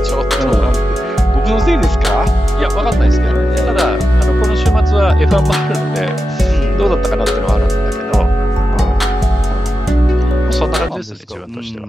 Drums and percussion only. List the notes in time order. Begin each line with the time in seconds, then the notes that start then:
0.09 closed hi-hat
0.31 clap, closed hi-hat
0.53 kick, closed hi-hat
0.74 closed hi-hat
0.96 closed hi-hat
1.18 kick, closed hi-hat
1.83 kick, cross-stick, closed hi-hat
2.05 clap, closed hi-hat
2.27 kick, closed hi-hat
2.48 closed hi-hat
2.70 closed hi-hat
2.92 kick, closed hi-hat
3.57 closed hi-hat
3.79 clap, closed hi-hat
4.00 kick, closed hi-hat
4.22 closed hi-hat
4.44 closed hi-hat
4.66 kick, closed hi-hat
5.31 kick, cross-stick, closed hi-hat
5.38 closed hi-hat
5.45 closed hi-hat
5.53 clap, closed hi-hat
5.75 closed hi-hat
5.96 closed hi-hat
6.08 cross-stick
6.18 closed hi-hat
6.40 kick, closed hi-hat
7.05 closed hi-hat
7.27 clap, closed hi-hat
7.48 kick, closed hi-hat
7.70 closed hi-hat
7.92 closed hi-hat
8.14 kick, closed hi-hat
8.79 kick, cross-stick, closed hi-hat
9.01 clap, closed hi-hat
9.22 kick, closed hi-hat
9.44 closed hi-hat
9.66 closed hi-hat
9.87 kick, closed hi-hat
10.53 closed hi-hat
10.75 clap, closed hi-hat